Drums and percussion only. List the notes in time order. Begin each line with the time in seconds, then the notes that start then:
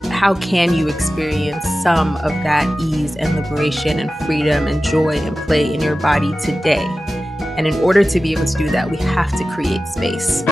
0.04 snare, hi-hat pedal
0.35 brush sweep, kick
0.68 snare, hi-hat pedal
0.78 snare
0.89 snare
1.00 brush sweep, kick, snare, crash
1.32 kick, snare, hi-hat pedal
1.52 snare
1.64 brush sweep, kick, snare
1.96 kick, snare, hi-hat pedal
2.16 snare
2.28 brush sweep, kick, snare
2.60 kick, snare, hi-hat pedal
2.80 snare
2.92 brush sweep, kick, snare
3.24 kick, snare, hi-hat pedal
3.44 snare
3.56 brush sweep, kick, snare
3.88 kick, snare, hi-hat pedal
4.20 brush sweep, kick, snare
4.52 kick, snare, hi-hat pedal
4.71 snare
4.84 brush sweep, kick, snare
5.16 kick, snare, hi-hat pedal
5.36 snare
5.48 brush sweep, kick, snare
5.80 kick, snare, hi-hat pedal
5.99 snare
6.12 brush sweep, kick, snare
6.43 kick, snare, hi-hat pedal
6.76 brush sweep, kick, snare
7.08 kick, snare, hi-hat pedal
7.40 brush sweep, kick, snare
7.72 kick, snare, hi-hat pedal
7.91 snare
8.04 brush sweep, kick, snare
8.36 kick, snare, hi-hat pedal
8.68 brush sweep, kick, snare
9.00 kick, snare, hi-hat pedal
9.32 brush sweep, kick, snare
9.64 kick, snare, hi-hat pedal
9.96 brush sweep, kick, snare
10.28 kick, snare, hi-hat pedal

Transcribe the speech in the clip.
How can you experience some of that ease and liberation and freedom and joy and play in your body today? And in order to be able to do that, we have to create space